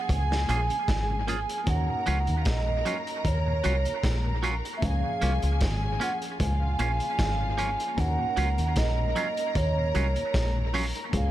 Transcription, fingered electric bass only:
0.10 0.46 C#2 loud
0.49 0.69 A#1 loud
0.89 1.45 G#1 medium
1.67 1.87 D#2 loud
2.08 2.27 C#2 loud
2.29 2.45 D#2 medium
2.46 2.82 A#1 medium
3.25 3.61 D#2 loud
3.66 3.84 C2 medium
4.04 4.60 A#1 medium
4.83 5.02 C#2 loud
5.23 5.42 C2 loud
5.43 5.63 C#2 medium
5.62 5.98 G#1 loud
6.40 6.76 C#2 loud
6.80 6.99 A#1 loud
7.19 7.76 G#1 loud
7.98 8.17 D#2 loud
8.37 8.57 C#2 loud
8.59 8.75 D#2 medium
8.77 9.13 A#1 medium
9.56 9.92 D#2 loud
9.96 10.15 C2 loud
10.35 10.91 A#1 medium
11.13 11.31 C#2 loud

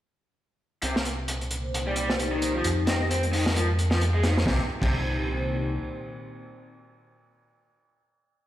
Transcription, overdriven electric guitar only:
0.83 0.95 C3 medium
1.87 1.95 G3 medium
1.97 2.09 G3 medium
2.32 2.54 D#3 loud
2.55 2.65 F3 medium
2.88 3.00 C4 medium
3.10 3.23 C4 medium
3.33 3.43 D#3 medium
3.56 3.66 F3 medium
3.92 3.99 F3 medium
4.14 4.23 G#3 loud
4.24 4.34 D#3 loud
4.47 4.61 C3 medium
4.82 4.94 C3 medium

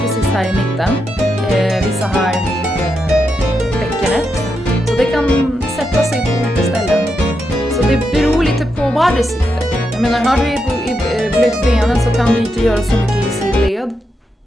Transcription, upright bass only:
0.00 0.21 A2 medium
0.22 0.53 G2 medium
0.53 0.84 B2 medium
0.86 1.16 A2 medium
1.17 1.48 G#2 medium
1.48 1.79 A#2 medium
1.80 2.11 G#2 medium
2.12 2.42 G2 medium
2.43 2.74 F2 medium
2.76 3.06 D#2 medium
3.07 3.38 C2 medium
3.39 3.70 A1 medium
3.70 3.88 A#1 medium
3.89 muted upright bass stroke soft
4.02 4.33 F1 medium
4.33 4.64 A1 medium
4.65 4.96 A#1 medium
4.97 5.28 C2 medium
5.29 5.46 D#2 loud
5.48 muted upright bass stroke soft
5.61 5.91 F2 medium
5.92 6.22 A2 loud
6.23 6.54 A#2 medium
6.55 6.86 F#2 medium
6.87 7.18 F2 medium
7.18 7.49 D#2 medium
7.50 7.80 C#2 medium
7.81 7.99 B1 loud
8.00 muted upright bass stroke soft
8.13 8.44 F#1 medium
8.44 8.76 A#1 medium
8.77 9.08 B1 medium
9.08 9.39 C#2 medium
9.40 9.71 D#2 medium
9.72 10.03 B1 medium
10.04 10.35 C2 medium
10.36 10.53 D#2 medium
10.54 muted upright bass stroke soft
10.67 10.84 F2 medium
10.85 muted upright bass stroke soft
10.99 11.30 D#2 loud
11.30 11.61 C#2 medium
11.62 11.93 C2 medium
11.94 12.25 A#1 medium
12.25 12.43 G#1 medium
12.44 muted upright bass stroke soft
12.57 12.88 F#1 medium
12.89 13.20 A#1 loud
13.20 13.51 G#1 medium
13.52 13.68 C2 medium

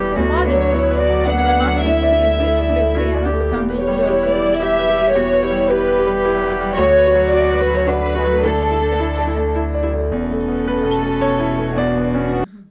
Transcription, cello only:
0.00 0.18 G4 medium
0.19 0.48 F#4 medium
0.46 0.75 D4 medium
0.74 1.01 E4 medium
1.00 1.29 F#4 medium
1.27 1.84 D4 medium
1.84 2.34 E4 medium
2.40 2.98 E4 medium
2.97 3.27 F#4 medium
3.25 3.53 G4 soft
4.07 4.63 E4 medium
4.62 5.17 G4 medium
5.15 5.45 F#4 medium
5.43 5.72 E4 medium
5.70 6.78 G4 medium
6.78 7.89 F#4 medium
7.87 8.16 D4 medium
8.14 8.42 F#4 medium
8.42 9.80 D4 soft
10.13 12.44 B2 medium

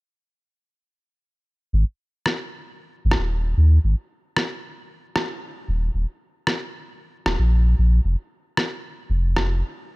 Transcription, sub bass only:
1.73 1.84 G#1 medium
3.05 3.16 G#1 medium
3.18 3.54 D#1 medium
3.57 3.79 D#2 medium
3.84 3.94 G#1 medium
5.68 5.89 D#1 loud
5.94 6.05 D#1 medium
7.26 7.36 D#1 medium
7.39 7.74 A#1 medium
7.79 8.00 A#1 medium
8.05 8.15 F1 medium
9.10 9.63 F1 medium

